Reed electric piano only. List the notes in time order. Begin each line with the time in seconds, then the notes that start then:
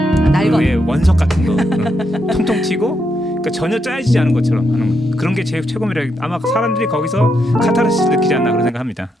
Already playing: D#3 F#3 C#4 F4
1.37 D#3 A#3
1.41 C#4
1.46 F#3 G#4
4.06 B2 A#3
4.14 C#4 D#4
7.16 A#2 B2
7.21 C#4 F4
7.52 D#3 A#3
7.57 C#4 F5
7.62 F#3 G#4